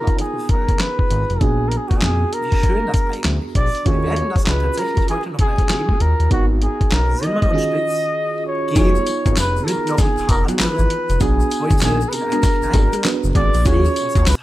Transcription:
Already playing: B3 D#4 F4 G#4 A#4
0.07 kick, closed hi-hat
0.19 G#4, closed hi-hat
0.49 A#4, kick, closed hi-hat
0.69 kick, closed hi-hat
0.79 B4, snare, clap, closed hi-hat
0.99 kick
1.10 G#1, closed hi-hat
1.30 F1, closed hi-hat
1.41 A#1 B3 D4 F#4 G#4, kick, closed hi-hat
1.69 A#4, closed hi-hat
1.77 G#4
1.89 F#4, kick, closed hi-hat
1.97 G#4
2.02 F2 G#4, snare, clap, closed hi-hat
2.33 A#4, closed hi-hat
2.52 kick, closed hi-hat
2.63 kick, closed hi-hat
2.94 kick, closed hi-hat
3.13 closed hi-hat
3.24 D2, snare, clap, closed hi-hat
3.55 A#1 D5, kick, closed hi-hat
3.75 closed hi-hat
3.85 D#2 C#4 F4 F#4 G#4 C#5, kick, closed hi-hat
4.16 closed hi-hat
4.36 kick, closed hi-hat
4.44 C#2 C#5, snare, clap, closed hi-hat
4.48 B4
4.78 A#4, closed hi-hat
4.97 kick, closed hi-hat
5.08 G#4, closed hi-hat
5.39 G#4, kick, closed hi-hat
5.58 kick, closed hi-hat
5.69 snare, clap, closed hi-hat
5.89 kick
6.00 D#2 A#4, closed hi-hat
6.20 D#2, closed hi-hat
6.30 G#1 B3 D#4 F#4 A#4, kick, closed hi-hat
6.62 G#4, closed hi-hat
6.81 kick, closed hi-hat
6.92 B1 A#4, snare, clap, closed hi-hat
7.23 D#5, closed hi-hat
7.42 kick, closed hi-hat
7.53 D#3 C#4 F4 F#4 G#4
8.47 C#5
8.75 F1 B3 D#4 F4 G#4 C#5, kick, closed hi-hat, tambourine, shaker
8.95 shaker
9.06 closed hi-hat, tambourine, shaker
9.26 G#1 B3 D#4 F4 G#4, kick, closed hi-hat, shaker
9.37 F1 B4, snare, clap, closed hi-hat, tambourine, shaker
9.56 shaker
9.64 A4, closed hi-hat, tambourine
9.69 A#4
9.87 closed hi-hat, shaker
9.98 G#4, kick, snare, closed hi-hat, tambourine, shaker
10.17 F1, shaker
10.29 F1 A#4, kick, closed hi-hat, tambourine
10.48 B3 D#4 F4 G#4, closed hi-hat, shaker
10.59 G#1 B4, snare, clap, closed hi-hat, tambourine, shaker
10.79 G#1, shaker
10.90 closed hi-hat
11.09 F1, closed hi-hat, shaker
11.20 A#1 B3 D4 F#4 G#4, kick, closed hi-hat, tambourine, shaker
11.40 shaker
11.51 closed hi-hat, tambourine, shaker
11.70 D2, kick, closed hi-hat, shaker
11.81 A#1 B3 D4 F#4 G#4, snare, clap, closed hi-hat, tambourine, shaker
12.01 shaker
12.09 B4, closed hi-hat, tambourine
12.14 A#4
12.32 B3 D4 F#4 G#4, closed hi-hat, shaker
12.43 kick, snare, closed hi-hat, tambourine, shaker
12.62 G#1, shaker
12.74 G#1 B3 D4 F#4 G#4, kick, closed hi-hat, tambourine
12.93 closed hi-hat, shaker
13.04 B3 D4 F#4 B4, snare, clap, closed hi-hat, tambourine, shaker
13.23 F#1, shaker
13.35 G#1 B3 D4 F#4 G#4 D5, kick, closed hi-hat
13.54 A#1, closed hi-hat, shaker
13.65 D#2 C#4 F4 F#4 G#4 C#5, kick, closed hi-hat, tambourine, shaker
13.85 shaker
13.96 closed hi-hat, tambourine, shaker
14.15 D#2 C#4 F4 F#4 G#4, kick, closed hi-hat, shaker
14.26 C#2 B4, snare, clap, closed hi-hat, tambourine, shaker

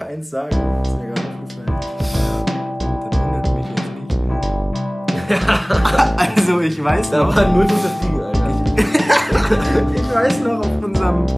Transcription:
0.51 C2 C3 G3 B3 E4, kick, closed hi-hat
0.85 closed hi-hat
1.16 snare, closed hi-hat
1.50 closed hi-hat
1.67 C3 G3 B3 E4, kick
1.82 closed hi-hat
2.00 kick
2.12 A1 C3 G3 B3 E4, kick, closed hi-hat
2.46 C3 G3 B3 E4, snare, closed hi-hat
2.80 B1 C3 G3 B3 E4, closed hi-hat
3.12 C2 C3 G3 B3 E4, kick, closed hi-hat
3.44 C2, kick, closed hi-hat
3.63 snare
3.77 snare, closed hi-hat
4.10 B1, kick, closed hi-hat
4.29 C3 G3 B3 E4
4.43 G1, closed hi-hat
4.73 C3 G3 B3 E4, closed hi-hat
5.08 snare, closed hi-hat
5.41 A1, snare, closed hi-hat
5.72 A1 A2 A3 C4 G4, kick, closed hi-hat
6.06 closed hi-hat
6.38 snare, closed hi-hat
6.72 closed hi-hat
6.88 A2 A3 C4 G4, kick
7.04 closed hi-hat
7.22 kick
7.36 E1 A2 A3 C4 G4, kick, closed hi-hat
7.68 A2 A3 C4 G4, snare, closed hi-hat
8.00 G1 A2 A3 C4 G4, closed hi-hat
8.33 A1 A2 A3 D4 G4, kick, closed hi-hat
8.66 A1, kick, closed hi-hat
8.85 snare
8.99 snare, closed hi-hat
9.32 G1, kick, closed hi-hat
9.49 A2 A3 D4 G4
9.65 C2, closed hi-hat
9.96 A2 A3 D4 G4, kick, closed hi-hat
10.30 snare, closed hi-hat
10.62 D2, snare, closed hi-hat
10.94 C2 C3 G3 B3 E4, kick, closed hi-hat
11.28 closed hi-hat

